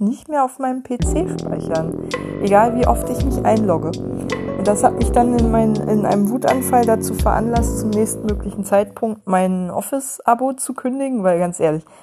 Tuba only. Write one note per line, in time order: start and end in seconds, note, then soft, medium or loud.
1.03 2.08 E1 loud
2.13 2.81 G1 medium
2.84 3.17 G1 medium
3.21 3.89 A1 loud
3.95 4.99 F#1 medium
5.03 5.35 C#2 medium
5.40 6.17 D2 medium
6.50 7.17 F#2 medium
7.20 7.53 G1 medium
7.58 8.26 A1 medium
8.30 8.64 F#1 medium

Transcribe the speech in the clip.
nicht mehr auf meinem PC speichern. Egal wie oft ich mich einlogge. Und das hat mich dann in, mein, in einem Wutanfall dazu veranlasst, zum nächstmöglichen Zeitpunkt mein Office-Abo zu kündigen, weil ganz ehrlich,